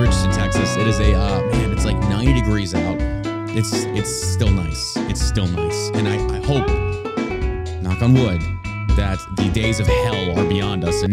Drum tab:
HH |xxxxxxxxx|xxxxxxxxx|xxxxxxxxx|xxxxxxxxx|
SD |--o---o-o|--o---o--|--o---o--|--o---o--|
BD |o---o--o-|o--o-----|o--o-----|o--o-----|

HH |xxxxxxxxx|
SD |--o---o--|
BD |o---o----|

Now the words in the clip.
Richardson, Texas. It is a uh, man. It's like 90 degrees out. It's it's still nice. It's still nice, and I I hope, knock on wood, that the days of hell are beyond us, and